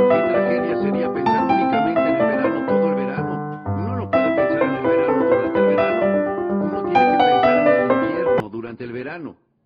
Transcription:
grand piano
0.00 B3
0.10 G4 E5
0.23 F4
0.34 G3 D5
0.46 B3
0.57 G4
0.69 F4
0.80 G3
0.92 B3
1.03 G4
1.15 F4
1.26 A3 A5
1.38 C4
1.49 E4 G5
1.61 C4
1.73 A3 F5
1.84 E4
1.96 C4 E5
2.08 E4
2.20 A3 D5
2.33 C4
2.44 E4 C5
2.56 C4
2.68 G3 G4 B4
3.17 D3
3.66 G2
4.13 C4 E5
4.26 E4
4.38 G4 D5
4.50 E4
4.61 C4 C5
4.73 G4
4.84 E4 B4
4.97 G4
5.08 C4 A4
5.20 E4 B4
5.32 G4 C5
5.44 E4
5.55 G3 B4
5.67 D4
5.78 G4 E5
5.90 F4
6.01 G3 D5
6.14 D4
6.26 G4
6.37 F4
6.49 G3
6.61 D4
6.73 G4
6.84 F4
6.95 B3 G5
7.07 D4
7.20 B4 F#5
7.31 G4
7.43 B3 E5
7.55 D4
7.66 B4 D5
7.78 G4
7.90 C4 C5
8.02 E4
8.14 B4
8.26 G4 B4

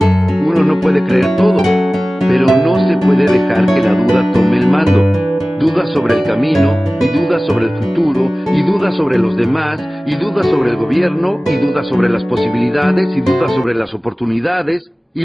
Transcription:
nylon-string guitar
0.01 F#2 C#4 A4
0.28 F#3 C#4
0.56 F#3 C#4
0.82 F#3 C#4
1.09 F#3 C#4
1.22 E4 C#5
1.38 F#3 C#4
1.59 G5
1.64 F#3 C#4 A4 F#5
1.93 F#3 C#4
2.21 F#3 C#4
2.48 B2 G4 E5
2.75 F#3 D4
3.01 F#3 D4
3.27 F#3 D4 F#4 D5
3.55 F#3 D4
3.68 E4 C#5
3.82 F#3 D4
4.08 F#3 D4 B4
4.34 F#3 D4
4.61 F#3 D4
4.86 G2 D4 B4
5.14 E3 D4
5.40 E3 D4
5.67 E3 D4
5.96 E3 D4
6.09 F#4 D5
6.25 E3 D4
6.55 G2 E4 C#5
6.86 E3 D4
7.01 D4 B4
7.16 E3 D4
7.50 A2 D4 B4
7.82 F#3 D4
8.14 F#3 D4
8.46 F#3 D4 A4
8.79 F#3 D4
9.13 F#3 D4
9.44 A2
9.78 E3 C#4
10.11 E3 C#4
10.42 D3 A3 F#4
10.93 F#3
11.46 A3 D4 B4
11.93 F#3
12.37 A3 D4 A4
12.82 F#3
13.26 C3 F#4 C5
13.48 C4 A4

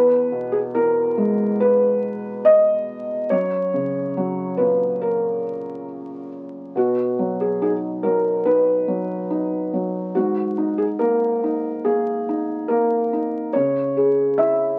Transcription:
felt piano
Already playing: E2 B4
0.32 B2
0.52 G#4
0.74 E3 A#4
1.17 G#3
1.60 B4
2.45 D#5
3.30 F#2 C#5
3.73 C#3
4.17 F#3
4.57 A#2 B4
5.02 A#4
6.75 B2 F#4
7.19 F#3
7.41 G#4
7.62 D#4 G#4
8.03 F#3 A#4
8.45 D#4 B4
8.88 F#3
9.30 D#4
9.73 F#3
10.15 G#2 F#4
10.58 D#4
10.78 G#4
10.99 A#3 A#4
11.44 D#4
11.85 A#3 G#4
12.29 D#4
12.68 A#3 A#4
13.13 D#4
13.53 C#3 C#5
13.97 G#4
14.38 E4 E5

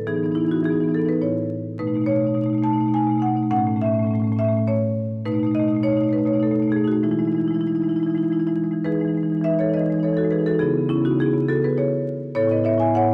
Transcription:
marimba
0.07 E3 B3 D#4 G#4
0.14 E3 B3 D#4
0.23 E3 B3 D#4
0.31 B3 D#4
0.35 E3 B3 E4
0.40 D#4
0.44 E3 B3 D#4
0.51 E3 B3 F#4
0.56 D#4
0.62 E3 B3 D#4 G#4
0.70 E3 B3 D#4
0.76 B3
0.80 E3 B3 D#4
0.88 E3 B3 D#4
0.94 E3 D#4 A4
0.99 B3
1.05 E3 B3 D#4 B4
1.12 B3 D#4
1.21 A2 B3 E4 C#5
1.79 B2 A3 D#4 B4
1.87 B2 A3 D#4
1.94 B2 A3 D#4
2.01 A3 D#4
2.06 B2 D#4 C#5
2.12 B2 A3
2.17 A3 D#4
2.24 B2 D#4
2.29 A3
2.34 B2 A3 D#4
2.42 B2 A3 D#4
2.50 B2 D#4
2.54 A3 D#4
2.62 B2 A3 D#4 A5
2.70 B2 A3 D#4
2.78 B2 A3 D#4
2.86 B2 A3 D#4
2.94 B2 A3 D#4 G#5
3.02 A3 D#4
3.07 B2 A3
3.11 D#4
3.16 B2 A3 D#4
3.22 B2 F#5
3.26 A3 D#4
3.34 B2 A3 D#4
3.43 A3
3.51 A2 A3 C#4 F#5
3.58 A2 A3 C#4
3.67 A2 A3 C#4
3.76 A2 A3 C#4
3.82 A3 E5
3.86 A2 C#4
3.92 A2 A3 C#4
3.99 A3 C#4
4.04 A2 A3
4.11 A2 C#4
4.15 A3
4.20 A2 C#4
4.24 A3 C#4
4.32 A2 A3
4.36 A3 C#4 E5
4.41 A2 C#4
4.48 A2 A3
4.53 C#4
4.57 A2 A3
4.67 A2 A3 C#4 C#5
5.25 B2 A3 D#4 B4
5.32 B2 A3 D#4
5.40 A3 D#4
5.44 B2 D#4
5.51 B2 A3 D#4 D#5
5.59 A3 D#4
5.64 B2
5.68 B2 A3 D#4
5.75 A3 D#4
5.80 B2 D#4 C#5
5.85 B2 A3
5.90 A3 D#4
5.97 B2 D#4
6.02 A3 D#4
6.07 B2 A3 D#4
6.13 B2 B4
6.18 A3 D#4
6.25 B2 A3 D#4 C#5
6.33 B2 A3 D#4
6.40 B2 A3 D#4 A4
6.47 A3 D#4
6.53 B2 D#4
6.59 B2 A3 D#4
6.68 B2 A3 D#4
6.72 G#4
6.76 B2 A3 D#4
6.84 B2 A3 D#4 F#4
6.92 A3 D#4
7.03 E3 G#3 D#4 E4
7.11 E3 G#3 D#4 E4
7.19 E3 G#3 D#4 E4
7.25 G#3 D#4 E4
7.30 E3 E4
7.35 E3 G#3 D#4
7.40 G#3 E4
7.44 E3 D#4 E4
7.50 G#3 D#4 E4
7.55 E3 G#3
7.60 E3 D#4 E4
7.67 G#3 D#4 E4
7.72 E3 G#3 D#4 E4
7.80 E3 G#3 D#4 E4
7.88 E3 G#3 D#4 E4
7.96 E3 G#3 D#4 E4
8.03 E3 E4
8.07 G#3 D#4 E4
8.14 E3 G#3 D#4 E4
8.23 E3 G#3 D#4 E4
8.30 E3 G#3 D#4 E4
8.39 E3 G#3 D#4 E4
8.47 E3 G#3 D#4 E4
8.56 E3 G#3 D#4
8.64 E3 G#3 D#4
8.71 E3 G#3 D#4
8.85 E3 G#3 D#4 G#4 B4
8.92 E3 G#3 D#4
9.00 G#3 D#4
9.05 E3 D#4
9.09 G#3
9.14 E3 G#3 D#4
9.23 E3 G#3 D#4
9.30 E3 D#4
9.35 G#3 D#4
9.41 E3 G#3 B4 E5
9.46 D#4
9.50 E3 G#3 D#4
9.59 E3 D#4 A4 C#5
9.64 G#3
9.69 E3 G#3 D#4
9.74 E3 D#4 B4 D#5
9.81 G#3 D#4
9.86 E3 G#3
9.92 E3 D#4
9.98 G#3 D#4
10.03 E3 G#3 A4 C#5
10.08 D#4
10.13 E3 G#3 D#4 A4
10.18 E3 F#4
10.23 G#3 D#4
10.31 E3 G#3 D#4 G#4 B4
10.39 E3 G#3 D#4
10.46 E3 G#3 D#4 F#4 A4
10.54 D#4
10.59 C#3 B3 E4 G#4
10.66 C#3 B3
10.74 C#3 B3
10.82 B3
10.86 C#3 B3 C#4 E4
10.96 C#3 B3
11.03 C#3 B3 D#4 F#4
11.11 C#3 B3
11.19 B3 E4 G#4
11.24 C#3 B3
11.33 C#3 B3
11.41 C#3 B3
11.48 C#3 B3 F#4 A4
11.57 B3
11.62 C#3 B3 G#4 B4
11.77 C#3 B3 E4 G#4 C#5
12.35 A2 B3 E4 A4 C#5
12.42 B3 E4
12.47 A2 B3 E4
12.51 B4 D#5
12.57 A2 B3 E4
12.64 B3 E4 C#5 E5
12.69 A2 E4
12.73 B3
12.78 A2 B3 E4 E5 G#5
12.86 A2 E4
12.90 B3
12.94 B3 E4 C#5 F#5
12.99 A2 E4
13.04 B3
13.09 A2 E4

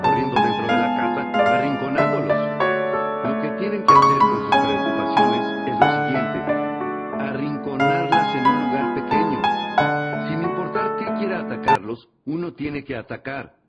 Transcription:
grand piano
0.03 C#3 A5
0.36 G#3 G#5
0.69 B3 F5
1.02 F4
1.34 G#3 F5
1.39 D5
1.46 F5
1.98 D3 E5
2.30 A3 D5
2.60 F#4 C#5
2.93 A4
3.25 A3
3.88 C#3 C#6
3.95 B5
4.02 C#6
4.20 G#3 B5
4.52 C#4 G#5
4.86 E4
5.17 G#3 G#5
5.81 D3 F#5
6.14 A3 E5
6.47 D4 D5
6.80 F#4
7.13 A3
7.80 C#3 F5
8.12 G#3 G#5
8.45 B3 B5
8.80 F4
9.11 G#3 A5
9.44 G#5
9.78 D3 F#5
10.13 A3
10.44 F#4
10.75 A4
11.07 A3
11.68 C#3 A5

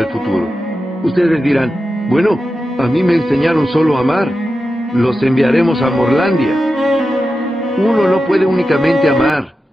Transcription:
cello
Already playing: C#4
0.12 B3
0.33 A3
0.53 G#3
0.73 F#3
1.35 E3
1.74 G#3
2.16 A3
2.37 B3
2.59 B3
4.25 G#3
4.46 A#3
4.88 B3
5.08 G#3
5.28 A#3
5.71 B3
5.90 C#4
6.33 D#4
6.76 C#4
6.99 B3
7.20 A#3
7.62 B3
7.85 C#4
8.29 D#4
8.51 B3
8.72 C#4
9.16 D#4

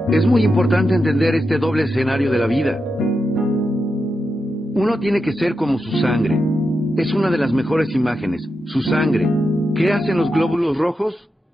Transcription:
tine electric piano
Already playing: A#4 C#5
0.07 G#2 A#3 B3 C#4 D#4 F#4
0.43 G#2 A#3 B3 C#4 D#4 F#4
2.14 G#4 B4
2.27 A#4 C#5
2.50 C#5 F5
2.64 B4 D#5
2.86 A#4 C#5
2.99 C#3 G#3 B3 D#4 F#4
3.35 C#3 G#3 B3 D#4 G#4
5.92 D#3 G#3 A#3 C#4 F4
6.28 D#3 G#3 A#3 C#4 D#4
8.85 D#3 G#3 A#3 C#4 F4
9.22 D#3 G#3 A#3 C#4 G#4
9.96 F5
10.19 F#5
10.32 G#5

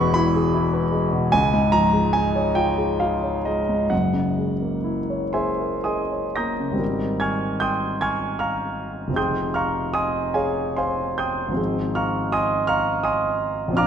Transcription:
grand piano
Already playing: E1 E2 B2 E3 G#3 E4 B4 B5 C#6 D#6
0.14 E4 B5
0.35 G#4
0.54 E4
0.73 B4
0.92 G#3
1.12 B2
1.32 C#2 G#5
1.53 G#2
1.72 F3 A#5
1.93 G#3
2.13 D#4 G#5
2.36 C#5
2.55 F4 G5
2.78 G#4
3.00 F4 F5
3.23 C#5
3.45 G#3 D#5
3.69 G#2
3.90 F#1 F#2 F#5
4.13 C#3
4.39 G#3
4.62 A#3
4.84 E4
5.10 C#5
5.33 G#4 C5 E5 G#5 C6
5.60 A#4
5.84 G#4 D#5 G#5 C6 D#6
6.12 C#5
6.36 A#3 A#5 D#6 G6 A#6
6.60 C#3
6.71 G#1 G3
6.75 C4 D#4
6.79 A#4
7.20 G#5 C#6 F6 G#6
7.60 G5 C6 D#6 G6
8.01 G#5 C#6 F6 G#6
8.39 F5 A#5 C#6 F6
9.08 F1 F3
9.12 C4 D#4 G#4
9.16 G5 C6 D#6 G6
9.54 F5 A#5 C#6 F6
9.94 D#5 G#5 C6 D#6
10.34 G#4 C#5 F5 G#5
10.77 C5 F5 G#5 C6
11.18 G5 C6 D#6 G6
11.48 G#1 F3
11.52 C4 D#4
11.57 G#4
11.95 F5 A#5 C#6 F6
12.32 D#5 G#5 C6 D#6
12.67 F5 A#5 C#6 F6
13.03 D#5 G#5 C6 D#6
13.68 A#1 F3
13.73 C4 D4 F4
13.77 F5 A#5 D6 F6

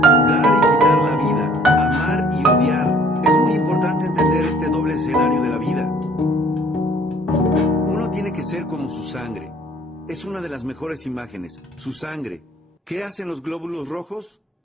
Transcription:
felt piano
Already playing: D#2 D#3 G#3 G#5 G#6
0.03 B3 F5 F6
0.44 G#3 B4 B5
0.62 A#4 A#5
0.81 D#3 B4 B5
1.24 G#3
1.65 D#2 F#5 F#6
2.08 F#3
2.45 B3 D#5 D#6
2.86 F#3
3.26 D#3 A#4 A#5
3.72 F#3
4.18 D#2 A#4 A#5
4.67 D#3
5.14 B3 B4 B5
5.66 F#3
6.18 D#3
6.74 F#3
7.28 D#2
7.34 A#2
7.40 F#3
7.45 A#3
7.52 D#4
7.57 F#4

